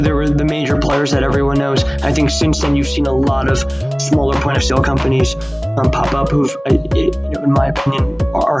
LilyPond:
<<
  \new Staff \with { instrumentName = "Grand piano" } { \time 4/4 \key cis \minor \tempo 4 = 140 cis''8. dis''16 e''8 dis''8 cis''8 b'8 cis''8 dis''8 | cis''8. dis''16 e''8 dis''8 cis''8 b'8 cis''8 dis''8 | cis''8. dis''16 e''8 dis''8 cis''8 b'8 cis''8 dis''8 | cis''8. dis''16 e''8 dis''8 cis''8 b'8 cis''8 dis''8 |
cis''8. dis''16 e''8 dis''8 cis''8 b'8 cis''8 dis''8 | }
  \new Staff \with { instrumentName = "808-style bass" } { \clef bass \time 4/4 \key cis \minor gis,,8 b,,8 r8 gis,,8 r8 gis,,8 gis,,8 r8 | cis,4. cis,2 cis,8 | cis,8. cis8. cis,8. cis16 cis,8 cis,8. cis16 | a,,4 a,8 a,,4~ a,,16 r8. a,,8 |
a,,8 cis,8 r8 a,,8 r8 a,,8 a,,8 r8 | }
  \new DrumStaff \with { instrumentName = "Drums" } \drummode { \time 4/4 <hh bd>8 hh8 hh8 <hh bd>8 <hc hh>8 <hh bd>8 <hh bd>8 hh8 | <hh bd>8 hho8 hh8 <hh bd>8 <hc hh>8 hh8 hh8 <hh bd>8 | <hh bd>8 <hh hho>16 hh16 hh8 <hh bd>8 <hc hh>8 <hh bd>8 <hh bd>8 <hc hh>8 | <hh bd>8 hho8 hh8 <hh bd>8 <hc hh>8 hh8 hh8 <hh bd>8 |
<hh bd>8 hh8 hh8 <hh bd>8 <hc hh>8 <hh bd>8 <hh bd>8 hh8 | }
>>